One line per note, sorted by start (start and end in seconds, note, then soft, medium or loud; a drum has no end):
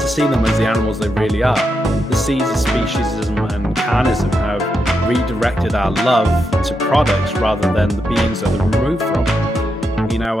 0.00 4.01 C#3 medium
0.00 4.01 E3 medium
0.00 2.10 A3 medium
0.00 0.12 C#4 medium
0.00 0.12 C#5 loud
0.06 muted clean electric guitar stroke soft
0.19 0.34 C#4 medium
0.19 0.53 E4 medium
0.19 0.34 E4 medium
0.19 0.53 G#4 medium
0.19 0.33 G#4 medium
0.19 0.54 A4 medium
0.19 0.54 C#5 medium
0.19 0.33 C#5 medium
0.19 0.39 E5 medium
0.19 closed hi-hat medium
0.34 0.42 B1 loud
0.34 0.46 C#4 medium
0.34 0.46 E4 medium
0.34 0.46 G#4 medium
0.34 0.46 C#5 medium
0.34 kick loud
0.46 0.64 A1 loud
0.46 0.67 C#5 medium
0.46 muted clean electric guitar stroke medium
0.46 snare medium
0.46 clap loud
0.46 closed hi-hat loud
0.61 0.73 C#4 medium
0.61 0.74 E4 medium
0.61 0.74 G#4 medium
0.61 0.74 C#5 medium
0.74 0.95 C#4 medium
0.74 1.42 E4 medium
0.74 0.89 E4 loud
0.74 1.42 G#4 medium
0.74 0.88 G#4 loud
0.74 1.42 A4 medium
0.74 0.85 C#5 medium
0.74 1.42 C#5 medium
0.74 0.88 C#5 loud
0.74 kick loud
0.74 closed hi-hat medium
0.89 muted clean electric guitar stroke medium
1.02 1.08 A2 soft
1.02 muted clean electric guitar stroke soft
1.02 kick medium
1.02 closed hi-hat loud
1.17 1.25 A2 medium
1.17 muted clean electric guitar stroke soft
1.30 kick loud
1.30 closed hi-hat medium
1.44 1.52 A1 medium
1.44 muted clean electric guitar stroke soft
1.57 1.97 E5 medium
1.57 muted clean electric guitar stroke soft
1.57 snare loud
1.57 clap medium
1.57 clap loud
1.57 closed hi-hat loud
1.72 muted clean electric guitar stroke soft
1.84 2.02 G#1 medium
1.84 2.05 C#4 medium
1.84 1.99 E4 medium
1.84 1.98 G#4 medium
1.84 1.98 C#5 medium
1.84 open hi-hat medium
1.99 muted clean electric guitar stroke soft
2.12 2.21 A1 loud
2.12 4.03 B3 medium
2.12 2.32 C#4 medium
2.12 2.30 E4 medium
2.12 2.26 E4 loud
2.12 2.30 G#4 medium
2.12 2.26 G#4 loud
2.12 2.30 A4 medium
2.12 2.30 B4 medium
2.12 2.32 C#5 loud
2.12 2.25 C#5 loud
2.12 kick loud
2.12 closed hi-hat loud
2.27 muted clean electric guitar stroke medium
2.39 2.54 C#4 medium
2.39 2.73 E4 medium
2.39 2.54 E4 medium
2.39 2.74 G#4 medium
2.39 2.53 G#4 medium
2.39 2.74 A4 medium
2.39 2.74 C#5 medium
2.39 2.53 C#5 medium
2.39 2.59 E5 medium
2.39 closed hi-hat medium
2.54 2.62 B1 loud
2.54 2.66 C#4 medium
2.54 2.66 E4 medium
2.54 2.66 G#4 medium
2.54 2.67 C#5 medium
2.54 kick loud
2.67 2.84 A1 loud
2.67 2.87 E5 medium
2.67 muted clean electric guitar stroke soft
2.67 snare medium
2.67 clap loud
2.67 closed hi-hat loud
2.82 2.93 C#4 medium
2.82 2.94 E4 medium
2.82 2.94 G#4 medium
2.82 2.94 C#5 medium
2.94 3.15 C#4 medium
2.94 3.62 E4 medium
2.94 3.09 E4 medium
2.94 3.62 G#4 medium
2.94 3.08 G#4 loud
2.94 3.63 A4 medium
2.94 3.63 B4 medium
2.94 3.08 C#5 medium
2.94 3.05 G#5 medium
2.94 kick loud
2.94 closed hi-hat medium
3.09 muted clean electric guitar stroke soft
3.22 3.28 A2 soft
3.22 muted clean electric guitar stroke soft
3.22 kick medium
3.22 closed hi-hat loud
3.37 3.45 A2 medium
3.37 muted clean electric guitar stroke medium
3.50 kick medium
3.50 closed hi-hat medium
3.64 3.73 A1 medium
3.64 muted clean electric guitar stroke soft
3.77 4.17 F#5 medium
3.77 muted clean electric guitar stroke soft
3.77 snare loud
3.77 clap medium
3.77 clap loud
3.77 closed hi-hat loud
3.92 4.00 A1 loud
3.92 muted clean electric guitar stroke medium
4.05 4.14 F1 loud
4.05 6.50 C3 medium
4.05 6.50 F3 medium
4.05 6.50 A3 medium
4.05 4.25 C4 loud
4.05 4.50 E4 medium
4.05 4.19 E4 medium
4.05 4.50 F4 medium
4.05 4.50 A4 medium
4.05 4.18 A4 medium
4.05 4.50 C5 medium
4.05 4.18 C5 loud
4.05 open hi-hat medium
4.19 4.27 G1 medium
4.19 muted clean electric guitar stroke soft
4.32 4.41 F1 loud
4.32 4.52 C4 medium
4.32 4.46 E4 medium
4.32 4.46 A4 medium
4.32 4.46 C5 medium
4.32 4.52 E5 loud
4.32 kick loud
4.32 closed hi-hat loud
4.47 muted clean electric guitar stroke soft
4.60 4.74 C4 medium
4.60 4.94 E4 medium
4.60 4.74 E4 medium
4.60 4.94 F4 medium
4.60 4.94 A4 medium
4.60 4.74 A4 medium
4.60 4.94 C5 medium
4.60 4.73 C5 medium
4.60 4.79 F5 medium
4.60 closed hi-hat medium
4.74 4.82 A1 loud
4.74 4.86 C4 medium
4.74 4.86 E4 medium
4.74 4.87 A4 medium
4.74 4.87 C5 medium
4.74 kick loud
4.87 5.04 F1 loud
4.87 5.07 E5 medium
4.87 muted clean electric guitar stroke soft
4.87 snare medium
4.87 clap loud
4.87 closed hi-hat loud
5.02 5.14 C4 medium
5.02 5.14 E4 medium
5.02 5.14 A4 medium
5.02 5.15 C5 medium
5.15 5.35 C4 medium
5.15 5.83 E4 medium
5.15 5.29 E4 medium
5.15 5.83 F4 medium
5.15 5.83 A4 medium
5.15 5.29 A4 medium
5.15 5.83 C5 medium
5.15 5.28 C5 medium
5.15 5.25 E5 medium
5.15 kick loud
5.15 closed hi-hat medium
5.29 muted clean electric guitar stroke medium
5.42 5.48 F2 soft
5.42 muted clean electric guitar stroke soft
5.42 kick loud
5.42 closed hi-hat loud
5.57 5.65 F2 medium
5.57 muted clean electric guitar stroke medium
5.70 kick medium
5.70 closed hi-hat medium
5.84 5.93 F1 loud
5.84 muted clean electric guitar stroke medium
5.97 6.37 F5 medium
5.97 muted clean electric guitar stroke soft
5.97 snare loud
5.97 clap loud
5.97 clap medium
5.97 closed hi-hat loud
6.12 muted clean electric guitar stroke medium
6.25 6.42 E1 medium
6.25 6.45 C4 loud
6.25 6.39 E4 medium
6.25 6.39 A4 loud
6.25 6.38 C5 loud
6.25 open hi-hat medium
6.40 muted clean electric guitar stroke medium
6.52 6.62 F#1 loud
6.52 10.25 D3 medium
6.52 8.71 F#3 medium
6.52 6.72 A3 medium
6.52 10.25 A3 medium
6.52 6.70 D4 medium
6.52 8.71 D4 medium
6.52 6.67 D4 medium
6.52 6.70 F#4 medium
6.52 6.66 F#4 loud
6.52 6.70 A4 medium
6.52 6.72 C#5 loud
6.52 6.70 C#5 medium
6.52 6.66 C#5 loud
6.52 kick loud
6.52 closed hi-hat loud
6.67 muted clean electric guitar stroke medium
6.80 6.94 A3 medium
6.80 7.14 D4 medium
6.80 6.94 D4 medium
6.80 7.14 F#4 medium
6.80 6.94 F#4 medium
6.80 7.14 A4 medium
6.80 7.14 C#5 medium
6.80 6.93 C#5 medium
6.80 7.00 D5 medium
6.80 closed hi-hat medium
6.95 7.09 A1 medium
6.95 7.06 A3 medium
6.95 7.07 D4 medium
6.95 7.07 F#4 medium
6.95 7.07 C#5 medium
6.95 kick loud
7.07 7.25 F#1 loud
7.07 7.27 D5 medium
7.07 muted clean electric guitar stroke soft
7.07 snare medium
7.07 clap loud
7.07 closed hi-hat loud
7.22 7.34 A3 medium
7.22 7.34 D4 medium
7.22 7.35 F#4 medium
7.22 7.35 C#5 medium
7.35 7.55 A3 medium
7.35 8.03 D4 medium
7.35 7.49 D4 loud
7.35 8.03 F#4 medium
7.35 7.49 F#4 loud
7.35 8.03 A4 medium
7.35 8.03 C#5 medium
7.35 7.49 C#5 loud
7.35 7.46 F#5 medium
7.35 kick medium
7.35 closed hi-hat medium
7.50 muted clean electric guitar stroke medium
7.63 7.72 F#2 loud
7.63 7.73 D5 medium
7.63 closed hi-hat loud
7.77 7.85 F#1 medium
7.77 muted clean electric guitar stroke soft
7.90 kick medium
7.90 closed hi-hat medium
8.05 8.13 F#1 medium
8.05 8.24 C#5 medium
8.05 muted clean electric guitar stroke medium
8.17 8.27 E1 loud
8.17 muted clean electric guitar stroke soft
8.17 snare loud
8.17 clap loud
8.17 clap medium
8.17 closed hi-hat loud
8.32 muted clean electric guitar stroke soft
8.45 8.54 F#1 medium
8.45 8.65 A3 medium
8.45 8.59 D4 medium
8.45 8.59 F#4 medium
8.45 8.59 C#5 medium
8.45 open hi-hat medium
8.60 8.68 F#1 loud
8.60 muted clean electric guitar stroke medium
8.72 8.82 A1 loud
8.72 10.25 E3 medium
8.72 8.93 A3 medium
8.72 8.90 E4 medium
8.72 8.87 E4 medium
8.72 10.25 E4 loud
8.72 8.90 G#4 medium
8.72 8.86 G#4 medium
8.72 8.90 A4 medium
8.72 8.92 C#5 loud
8.72 8.90 C#5 medium
8.72 8.86 C#5 medium
8.72 kick loud
8.72 closed hi-hat loud
8.87 muted clean electric guitar stroke medium
9.00 9.15 A3 medium
9.00 9.34 E4 medium
9.00 9.14 E4 medium
9.00 9.34 G#4 medium
9.00 9.14 G#4 medium
9.00 9.34 A4 medium
9.00 9.34 C#5 medium
9.00 9.14 C#5 medium
9.00 9.20 E5 medium
9.00 closed hi-hat medium
9.15 9.23 B1 medium
9.15 9.27 A3 medium
9.15 9.27 E4 medium
9.15 9.27 G#4 medium
9.15 9.27 C#5 medium
9.15 kick loud
9.27 9.45 A1 loud
9.27 9.47 C#5 medium
9.27 muted clean electric guitar stroke soft
9.27 snare medium
9.27 clap loud
9.27 closed hi-hat loud
9.42 9.54 A3 medium
9.42 9.54 E4 medium
9.42 9.55 G#4 medium
9.42 9.55 C#5 medium
9.55 9.75 A3 loud
9.55 10.23 E4 medium
9.55 9.69 E4 loud
9.55 10.23 G#4 medium
9.55 9.69 G#4 loud
9.55 10.23 A4 medium
9.55 9.66 C#5 medium
9.55 10.23 C#5 medium
9.55 9.69 C#5 loud
9.55 kick loud
9.55 closed hi-hat medium
9.70 muted clean electric guitar stroke soft
9.83 9.89 A2 soft
9.83 10.03 A3 medium
9.83 9.97 E4 medium
9.83 9.97 G#4 medium
9.83 9.96 C#5 medium
9.83 kick medium
9.83 closed hi-hat loud
9.97 10.06 A2 loud
9.97 muted clean electric guitar stroke medium
10.10 muted clean electric guitar stroke soft
10.10 kick medium
10.10 closed hi-hat medium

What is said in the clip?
to see them as the animals they really are. The seeds of speciesism and carnism have redirected our love to products rather than the beings that they're removed from. You know,